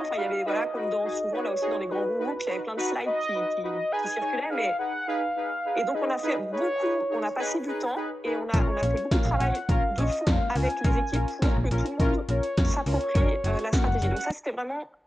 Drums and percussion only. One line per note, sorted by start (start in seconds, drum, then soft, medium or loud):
8.54 kick loud
8.54 closed hi-hat medium
8.83 closed hi-hat medium
8.97 closed hi-hat soft
9.11 kick loud
9.11 snare loud
9.11 closed hi-hat medium
9.40 closed hi-hat medium
9.55 closed hi-hat medium
9.69 kick loud
9.69 closed hi-hat medium
9.98 closed hi-hat medium
10.12 closed hi-hat medium
10.27 kick loud
10.27 snare loud
10.27 closed hi-hat medium
10.55 open hi-hat medium
10.70 closed hi-hat medium
10.84 kick loud
10.84 closed hi-hat medium
11.14 closed hi-hat medium
11.28 closed hi-hat soft
11.42 kick loud
11.42 snare loud
11.42 closed hi-hat medium
11.71 closed hi-hat medium
11.86 closed hi-hat medium
12.00 kick loud
12.00 closed hi-hat medium
12.29 closed hi-hat medium
12.43 closed hi-hat medium
12.57 kick loud
12.57 snare loud
12.57 closed hi-hat medium
12.86 open hi-hat medium
13.01 closed hi-hat soft
13.15 kick loud
13.15 closed hi-hat medium
13.44 closed hi-hat medium
13.59 closed hi-hat soft
13.73 kick loud
13.73 snare loud
13.73 closed hi-hat medium
14.02 closed hi-hat medium
14.16 closed hi-hat medium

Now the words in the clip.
Enfin, il y avait, voilà, comme dans, souvent là aussi dans les grands groupes, il y avait plein de slides qui circulaient, mais et donc on a fait beaucoup, on a passé du temps et on a, on a fait beaucoup de travail de fond avec les équipes pour que tout le monde s'approprie euh, la stratégie. Donc ça, c'était vraiment